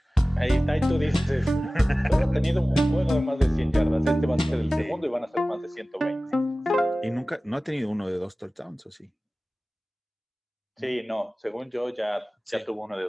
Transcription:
0.17 0.44 F1 medium
0.17 kick loud
0.17 closed hi-hat medium
0.49 1.56 F1 medium
0.49 0.69 D4 medium
0.49 kick medium
0.49 snare soft
0.49 closed hi-hat medium
0.82 1.20 C4 medium
0.82 snare soft
0.82 closed hi-hat medium
1.14 snare loud
1.14 closed hi-hat medium
1.47 1.85 D4 medium
1.47 closed hi-hat medium
1.79 2.06 C2 medium
1.79 kick loud
1.79 closed hi-hat medium
2.11 3.18 C2 medium
2.11 2.50 D#4 medium
2.11 kick medium
2.11 closed hi-hat medium
2.44 closed hi-hat medium
2.76 2.96 D4 medium
2.76 snare loud
2.76 closed hi-hat medium
3.09 3.29 C4 medium
3.09 closed hi-hat medium
3.41 3.68 D#2 medium
3.41 kick loud
3.41 closed hi-hat medium
3.74 4.80 D#2 medium
3.74 3.94 D#4 medium
3.74 kick medium
3.74 closed hi-hat soft
4.06 4.45 D4 medium
4.06 closed hi-hat medium
4.38 snare loud
4.38 closed hi-hat medium
4.71 5.10 D#4 medium
4.71 closed hi-hat medium
5.37 5.75 F4 medium
6.01 6.20 D4 medium
6.33 6.52 C4 medium
6.66 10.49 F4 medium
6.66 10.52 G#4 medium
6.74 10.56 C5 medium
6.78 10.61 F5 medium

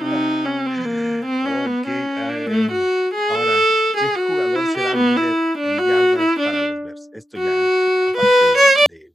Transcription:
0.02 0.40 C3 medium
0.02 0.42 D#4 medium
0.45 0.65 C#4 medium
0.66 0.86 C4 medium
0.85 1.26 A#3 medium
1.25 1.45 C4 medium
1.46 1.66 C#4 medium
1.66 1.86 B3 medium
1.87 2.28 C#4 medium
2.29 2.50 D4 medium
2.50 2.71 A3 medium
2.71 3.13 F#4 medium
3.14 3.34 G#4 medium
3.35 3.96 A4 loud
3.97 4.16 G#4 medium
4.16 4.56 F#4 medium
4.55 4.76 E4 medium
4.78 4.97 G4 medium
4.96 5.17 B3 medium
5.16 5.58 E4 medium
5.58 5.78 D4 medium
5.78 6.18 F#4 loud
6.19 6.38 E4 medium
6.39 6.58 D4 medium
7.37 8.13 F#4 loud
8.17 8.58 B4 loud
8.57 8.77 C#5 loud
8.78 8.86 D5 loud

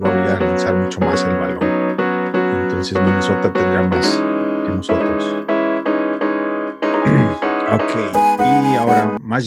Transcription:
0.05 0.32 F#3 medium
0.05 0.32 A#3 medium
0.05 0.32 C#4 medium
0.05 0.32 F#4 loud
0.40 0.86 F#3 medium
0.40 0.86 B3 medium
0.40 0.86 C#4 medium
0.40 0.86 F#4 medium
1.01 1.10 F#3 medium
1.01 1.10 B3 medium
1.01 1.10 C#4 medium
1.01 1.10 G#4 loud
1.13 1.50 F#3 medium
1.13 1.50 B3 medium
1.13 1.50 C#4 medium
1.13 1.50 F#4 loud
1.61 1.89 F#3 loud
1.61 1.89 B3 medium
1.61 1.89 C#4 medium
1.61 1.89 D#4 loud
1.98 2.25 F#3 medium
1.98 2.25 B3 medium
1.98 2.26 C#4 medium
1.98 2.26 F#4 loud
2.34 2.79 F#3 medium
2.34 2.79 B3 medium
2.34 2.79 C#4 medium
2.34 2.80 F#4 loud
2.95 3.04 F#3 medium
2.95 3.04 B3 medium
2.95 3.04 C#4 medium
2.95 3.04 F#4 loud
3.06 3.43 F#3 medium
3.06 3.43 B3 medium
3.06 3.44 C#4 medium
3.06 3.44 F#4 loud
3.55 3.82 F#3 medium
3.55 3.82 B3 medium
3.55 3.82 C#4 medium
3.55 3.82 F#4 loud
3.92 4.03 F#3 loud
3.92 4.03 B3 medium
3.92 4.02 C#4 medium
3.92 4.04 F#4 loud
4.03 4.71 E3 loud
4.03 4.71 G#3 medium
4.03 4.72 C#4 medium
4.03 4.72 D#4 loud
4.89 4.97 E3 medium
4.89 4.97 G#3 medium
4.89 4.97 C#4 medium
4.89 4.98 E4 loud
5.00 5.37 E3 medium
5.00 5.37 G#3 medium
5.00 5.37 C#4 medium
5.00 5.37 D#4 loud
5.48 5.76 E3 medium
5.48 5.76 G#3 medium
5.48 5.76 C#4 medium
5.48 5.76 E4 loud
5.85 6.12 E3 medium
5.85 6.13 G#3 medium
5.85 6.13 C#4 medium
5.85 6.13 D#4 loud
6.21 6.66 E3 medium
6.21 6.66 G#3 medium
6.21 6.67 C#4 medium
6.21 6.67 D#4 loud
6.82 6.91 E3 medium
6.82 6.91 G#3 medium
6.82 6.91 C#4 medium
6.82 6.91 D#4 loud
6.93 7.30 E3 medium
6.93 7.30 G#3 medium
6.93 7.31 C#4 medium
6.93 7.31 D#4 loud
6.93 7.01 A#5 medium
7.02 7.16 G#5 medium
7.18 7.40 G#5 medium
7.42 7.69 E3 medium
7.42 7.69 G#3 medium
7.42 7.69 C#4 medium
7.42 7.70 D#4 loud
7.42 7.65 F#5 medium
7.66 8.11 E5 medium
7.79 8.06 E3 medium
7.79 8.06 G#3 medium
7.79 8.06 C#4 medium
7.79 8.06 D#4 loud
8.14 8.33 G#3 medium
8.14 8.33 B3 medium
8.14 8.33 D#4 medium
8.14 8.33 G#4 medium
8.14 8.33 B4 medium
8.14 8.35 G#5 loud
8.39 8.76 G#3 medium
8.39 8.76 B3 medium
8.39 8.76 D#4 medium
8.39 8.76 G#4 medium
8.39 8.76 B4 medium
8.39 8.59 F#5 medium
8.63 8.83 G#5 medium
8.87 9.17 G#3 medium
8.87 9.17 B3 medium
8.87 9.17 D#4 medium
8.87 9.17 G#4 medium
8.87 9.17 B4 medium
8.87 8.98 F#5 medium

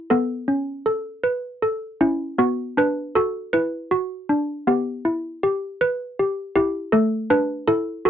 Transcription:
0.00 0.10 E4 medium
0.00 0.10 D5 medium
0.10 1.63 B3 medium
0.10 0.85 A4 medium
0.48 2.00 C#4 medium
0.86 1.61 A4 medium
1.24 2.39 B4 medium
1.62 2.39 A4 medium
2.01 2.39 C#4 medium
2.01 2.40 E4 medium
2.38 3.91 B3 medium
2.38 2.56 F#4 medium
2.77 4.28 D4 medium
2.77 3.17 B4 medium
3.15 3.90 F#4 medium
3.15 3.54 A4 medium
3.53 3.93 E4 medium
3.53 4.67 B4 medium
3.91 4.69 F#4 medium
4.29 4.67 D4 medium
4.67 6.19 B3 medium
4.67 5.42 G4 medium
5.05 6.55 E4 medium
5.43 6.18 G4 medium
5.81 6.94 B4 medium
6.19 6.54 G4 medium
6.56 6.94 E4 medium
6.56 6.94 G4 medium
6.92 7.68 A3 medium
6.92 7.09 A4 medium
7.30 7.68 D4 medium
7.30 7.69 B4 medium
7.68 8.10 E4 medium
7.68 8.05 A4 medium
8.05 8.10 F#4 medium
8.05 8.10 A4 medium

